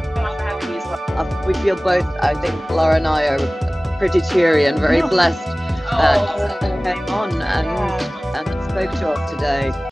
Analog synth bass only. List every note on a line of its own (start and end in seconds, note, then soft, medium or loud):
0.04 0.14 D2 medium
0.16 0.26 D2 loud
0.38 0.48 D2 loud
0.50 0.60 D2 loud
0.61 0.71 F#2 medium
0.85 0.95 D2 loud
1.08 1.18 D2 loud
1.19 1.29 D2 loud
1.42 1.52 D2 loud
1.54 1.64 D2 loud
1.77 1.87 D2 loud
1.88 1.98 D2 loud
2.00 2.10 D2 loud
2.23 2.33 D2 loud
2.35 2.45 D2 loud
2.46 2.56 F#2 loud
2.69 2.99 E2 loud
3.04 3.14 E2 loud
3.27 3.37 E2 loud
3.38 3.48 E2 loud
3.61 3.71 E2 loud
3.73 3.83 E2 loud
3.85 3.95 E2 loud
4.08 4.18 E2 loud
4.19 4.29 E2 medium
4.31 4.41 E2 loud
4.54 4.64 F#2 loud
4.77 4.87 E2 loud
4.88 4.98 E2 loud
5.11 5.21 E2 loud
5.23 5.33 E2 loud
5.46 5.56 E2 loud
5.58 5.68 E2 loud
5.69 5.79 E2 loud
5.92 6.02 E2 loud
6.04 6.14 E2 loud
6.15 6.25 F#2 medium
6.38 6.48 D2 loud
6.61 6.71 B1 loud
6.73 6.83 B1 loud
6.96 7.06 B1 loud
7.07 7.17 B1 loud
7.31 7.41 B1 loud
7.42 7.52 B1 loud
7.54 7.64 B1 loud
7.77 7.87 B1 loud
7.89 7.99 B1 loud
8.00 8.10 D2 medium
8.23 8.33 B1 loud
8.46 8.56 E2 loud
8.58 8.68 E2 medium
8.81 8.91 E2 loud
8.92 9.02 E2 loud
9.15 9.25 E2 loud
9.27 9.37 E2 loud
9.39 9.48 E2 loud
9.61 9.71 E2 loud
9.73 9.83 E2 loud